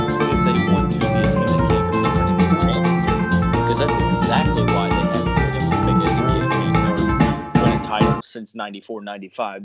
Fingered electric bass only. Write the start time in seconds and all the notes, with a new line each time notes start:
0.08 D2
0.21 D2
0.32 D2
0.55 G2
0.68 G2
0.90 D2
1.02 C2
1.24 D2
1.48 E2
1.69 F2
1.93 A2
2.06 C2
2.16 F2
2.39 F2
2.51 F3
2.75 F3
2.98 D2
3.33 F2
3.53 A#1
3.77 A#1
3.89 A#1
3.99 A#1
4.22 D2
4.35 D2
4.57 A#1
5.37 C2
5.60 E2
5.71 G2
5.83 C2
6.05 C2
6.18 C3
6.41 C3
6.64 A1
6.98 C#2
7.20 D2
7.56 D2
7.66 D2
8.01 D2